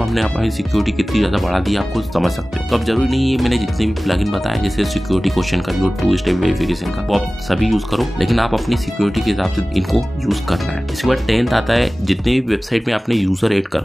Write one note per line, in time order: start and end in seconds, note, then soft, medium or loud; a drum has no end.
0.00 0.16 B1 medium
0.00 0.20 E3 medium
0.00 0.14 G#3 medium
0.00 0.14 B3 medium
0.00 0.15 E4 medium
0.00 2.49 E4 medium
0.00 0.15 F#4 medium
0.00 0.18 F#4 medium
0.00 2.49 G#4 medium
0.22 0.56 C#2 loud
0.22 2.50 C#3 medium
0.22 0.75 G#3 loud
0.22 0.75 C#4 medium
0.22 2.50 C#4 medium
0.22 0.75 E4 medium
0.22 0.75 G#4 loud
0.22 0.32 E5 loud
0.22 kick loud
0.22 closed hi-hat medium
0.51 closed hi-hat medium
0.51 cabasa medium
0.65 0.99 C#2 medium
0.65 0.75 D#5 medium
0.65 kick medium
0.80 closed hi-hat medium
0.80 high woodblock medium
1.08 1.31 B1 medium
1.08 1.19 C#5 medium
1.08 cross-stick medium
1.08 snare loud
1.08 closed hi-hat medium
1.08 cabasa medium
1.23 high woodblock medium
1.37 1.71 C#2 loud
1.37 1.58 G#3 loud
1.37 1.59 C#4 medium
1.37 1.59 E4 medium
1.37 1.59 G#4 loud
1.37 1.48 C#5 medium
1.37 kick medium
1.37 closed hi-hat medium
1.66 cross-stick medium
1.66 snare loud
1.66 closed hi-hat soft
1.66 cabasa medium
1.80 2.15 A#1 medium
1.80 2.02 G#3 medium
1.80 2.02 C#4 medium
1.80 2.02 E4 medium
1.80 2.02 G#4 medium
1.80 1.91 D#5 medium
1.80 cross-stick medium
1.80 high woodblock medium
1.95 snare medium
1.95 closed hi-hat medium
2.10 high woodblock medium
2.24 2.47 B1 medium
2.24 2.45 G#3 medium
2.24 2.45 C#4 medium
2.24 2.45 E4 medium
2.24 2.45 G#4 medium
2.24 2.34 E5 medium
2.24 kick medium
2.24 closed hi-hat medium
2.24 cabasa medium
2.53 2.87 D#2 loud
2.53 4.81 D#3 medium
2.53 3.06 F#3 medium
2.53 3.06 A#3 medium
2.53 7.10 D#4 medium
2.53 3.06 D#4 medium
2.53 9.41 F#4 medium
2.53 3.06 F#4 loud
2.53 4.81 A#4 medium
2.53 2.73 F#5 loud
2.53 kick loud
2.53 closed hi-hat medium
2.82 closed hi-hat medium
2.82 cabasa medium
2.96 3.30 D#2 loud
2.96 3.06 F#5 medium
2.96 kick medium
3.10 closed hi-hat medium
3.10 high woodblock medium
3.39 3.62 C#2 loud
3.39 3.50 G#5 medium
3.39 cross-stick medium
3.39 snare loud
3.39 closed hi-hat medium
3.39 cabasa medium
3.54 3.64 F#5 medium
3.54 high woodblock medium
3.68 4.02 D#2 loud
3.68 3.89 F#3 loud
3.68 3.89 A#3 medium
3.68 3.90 D#4 medium
3.68 3.90 F#4 loud
3.68 kick medium
3.68 closed hi-hat medium
3.97 cross-stick medium
3.97 snare loud
3.97 closed hi-hat medium
3.97 cabasa medium
4.11 4.23 A#1 medium
4.11 4.33 F#3 medium
4.11 4.33 A#3 medium
4.11 4.33 D#4 medium
4.11 4.33 F#4 medium
4.11 kick loud
4.11 high woodblock medium
4.26 4.36 D#5 medium
4.26 closed hi-hat medium
4.40 high woodblock medium
4.54 4.78 F#1 medium
4.54 4.76 F#3 medium
4.54 4.76 A#3 medium
4.54 4.76 D#4 medium
4.54 4.76 F#4 medium
4.54 4.65 F#5 medium
4.54 kick medium
4.54 closed hi-hat medium
4.54 cabasa medium
4.83 5.18 G#1 loud
4.83 5.37 G#3 medium
4.83 7.12 G#3 medium
4.83 5.37 B3 medium
4.83 5.37 D#4 medium
4.83 5.37 F#4 loud
4.83 7.12 B4 medium
4.83 4.94 D#5 loud
4.83 kick loud
4.83 closed hi-hat medium
5.12 closed hi-hat medium
5.12 cabasa medium
5.27 5.61 G#1 medium
5.27 5.37 D#5 medium
5.27 kick medium
5.41 closed hi-hat medium
5.41 high woodblock medium
5.70 6.01 F#1 loud
5.70 5.80 F#5 medium
5.70 cross-stick medium
5.70 snare loud
5.70 closed hi-hat medium
5.70 cabasa medium
5.84 high woodblock medium
5.99 6.33 G#1 loud
5.99 6.20 G#3 loud
5.99 6.20 B3 medium
5.99 6.20 D#4 medium
5.99 6.20 F#4 loud
5.99 6.09 D#5 medium
5.99 kick medium
5.99 closed hi-hat medium
6.28 cross-stick medium
6.28 snare loud
6.28 closed hi-hat medium
6.28 cabasa medium
6.42 6.76 E1 medium
6.42 6.63 G#3 medium
6.42 6.64 B3 medium
6.42 6.64 D#4 medium
6.42 6.64 F#4 medium
6.42 6.53 C#5 medium
6.42 high woodblock medium
6.57 closed hi-hat medium
6.71 high woodblock medium
6.85 7.08 G#1 loud
6.85 7.07 G#3 medium
6.85 7.07 B3 medium
6.85 7.07 D#4 medium
6.85 7.07 F#4 medium
6.85 6.96 D#5 medium
6.85 closed hi-hat medium
6.85 cabasa medium
7.14 7.48 E1 loud
7.14 9.43 E3 medium
7.14 7.67 G#3 loud
7.14 7.67 B3 medium
7.14 7.67 E4 medium
7.14 11.72 E4 medium
7.14 7.68 F#4 loud
7.14 9.43 G#4 medium
7.14 7.35 F#5 loud
7.14 kick loud
7.14 closed hi-hat medium
7.43 closed hi-hat medium
7.43 cabasa medium
7.58 7.92 E1 loud
7.58 7.68 F#5 medium
7.58 kick medium
7.72 closed hi-hat medium
7.72 high woodblock medium
8.01 8.23 F#1 loud
8.01 8.11 G#5 medium
8.01 cross-stick medium
8.01 snare loud
8.01 closed hi-hat medium
8.01 cabasa medium
8.15 8.26 F#5 medium
8.15 high woodblock medium
8.29 8.64 E1 loud
8.29 8.51 G#3 loud
8.29 8.51 B3 medium
8.29 8.51 E4 medium
8.29 8.51 F#4 loud
8.29 kick medium
8.29 closed hi-hat medium
8.58 cross-stick medium
8.58 snare loud
8.58 closed hi-hat medium
8.58 cabasa medium
8.73 8.85 F#1 medium
8.73 8.94 G#3 medium
8.73 8.94 B3 medium
8.73 8.94 E4 medium
8.73 8.94 F#4 medium
8.73 kick loud
8.73 high woodblock medium
8.87 8.98 E5 medium
8.87 closed hi-hat medium
9.02 high woodblock medium
9.16 9.39 B1 medium
9.16 9.37 G#3 medium
9.16 9.38 B3 medium
9.16 9.38 E4 medium
9.16 9.38 F#4 medium
9.16 9.26 F#5 medium
9.16 kick medium
9.16 closed hi-hat medium
9.16 cabasa medium
9.45 9.79 C#2 loud
9.45 11.74 C#3 medium
9.45 9.98 G#3 loud
9.45 9.98 C#4 medium
9.45 11.74 C#4 medium
9.45 9.98 E4 medium
9.45 11.74 G#4 medium
9.45 9.98 G#4 loud
9.45 9.55 E5 loud
9.45 kick loud
9.45 closed hi-hat medium
9.74 closed hi-hat medium
9.74 cabasa medium
9.88 10.22 C#2 medium
9.88 9.98 E5 medium
9.88 kick medium
10.03 closed hi-hat medium
10.03 high woodblock medium
10.31 10.54 B1 loud
10.31 10.42 F#5 medium
10.31 cross-stick medium
10.31 snare loud
10.31 closed hi-hat medium
10.31 cabasa medium
10.46 high woodblock medium
10.60 10.94 C#2 loud
10.60 10.82 G#3 medium
10.60 10.82 C#4 medium
10.60 10.82 E4 medium
10.60 10.82 G#4 loud
10.60 10.71 E5 medium
10.60 closed hi-hat medium
10.89 cross-stick medium
10.89 snare loud
10.89 closed hi-hat soft
10.89 cabasa medium
11.03 11.38 A#1 loud
11.03 11.25 G#3 medium
11.03 11.25 C#4 medium
11.03 11.25 E4 medium
11.03 11.25 G#4 medium
11.03 11.14 C#5 medium
11.03 cross-stick medium
11.03 high woodblock medium
11.18 snare medium
11.18 closed hi-hat medium
11.33 high woodblock medium
11.47 11.70 B1 medium
11.47 11.68 G#3 medium
11.47 11.68 C#4 medium
11.47 11.68 E4 medium
11.47 11.68 G#4 medium
11.47 11.57 D#5 medium
11.47 closed hi-hat medium
11.47 cabasa medium
11.75 12.10 D#2 loud
11.75 12.29 F#3 loud
11.75 12.29 A#3 medium
11.75 12.29 D#4 medium
11.75 12.29 F#4 loud
11.75 kick loud
11.75 closed hi-hat medium
11.75 crash medium
12.05 closed hi-hat medium
12.19 12.31 A#1 medium
12.19 kick medium